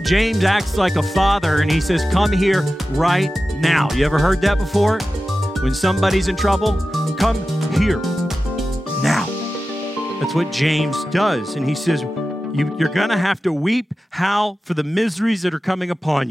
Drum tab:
HH |x-o-x-o-x-o-x-o-|x-o-x-o-x-o-x-o-|x-o-x-o-x-o-x-o-|x-o-x-o-x-o-x-o-|
SH |xxxxxxxxxxxxxxxx|xxxxxxxxxxxxxxxx|xxxxxxxxxxxxxxxx|xxxxxxxxxxxxxxxx|
CP |----x-------x---|----x-------x---|----x-------x---|----x--x----x---|
BD |o---o---o---o---|o---o---o---o---|o---o---o---o---|o---o---o---o---|

HH |----------------|----------------|
SH |----------------|----------------|
CP |----------------|----------------|
BD |----------------|----------------|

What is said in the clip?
James acts like a father and he says, Come here right now. You ever heard that before? When somebody's in trouble, come here now. That's what James does. And he says, you, are going to have to weep, howl for the miseries that are coming upon